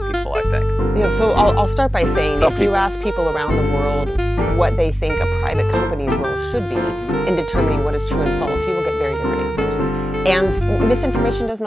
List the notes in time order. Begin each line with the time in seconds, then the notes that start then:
Already playing: G1
0.01 G4
0.14 F4
0.35 A4
0.45 G1
0.79 D3 G3 C4 F4 A#4
1.03 A#4
1.23 A1
1.35 F1 C3 F3 A#3 E4 G4
1.45 G1 A4
2.02 D3 G3 C4 F4 A4
2.15 G4
2.35 F1
2.48 G1 F4
3.04 A#4
3.36 muted upright bass stroke
3.48 G1 D3 G3 C4 F4 A4
4.06 G4
4.15 G#1 F4
4.37 E3 A3 D4 G4 A4 A#4
4.49 G1
5.09 A#4
5.16 F1
5.52 G1 A4
5.73 F3 A#3 E4 A4 C5
6.07 C3 F3 A#3 E4 G4
6.11 A4
6.18 D2
6.23 G4
6.53 G1
6.58 F4
6.75 F3 A#3 E4 A4 C5
7.08 D3 G3 C4 F4 A4
7.13 A#4
7.53 G1 C3 F3 A#3 E4 G4
7.58 A4
8.11 D3 G3 C4 F4 A#4
8.15 G4
8.25 F4
8.45 A4, muted upright bass stroke
8.55 D2
9.13 A#4
9.24 D3 G3 C4 F4 A4
9.55 G1 D#3 G#3 C#4 F#4 A4 A#4
9.79 D3 G3 C4 F4 A4
10.14 A4
10.26 G4
10.46 G#1
10.57 G1 F4
10.79 D3 G3 C4 F4 A4
11.14 D3 G3 C4 F4 G4 A#4
11.46 muted upright bass stroke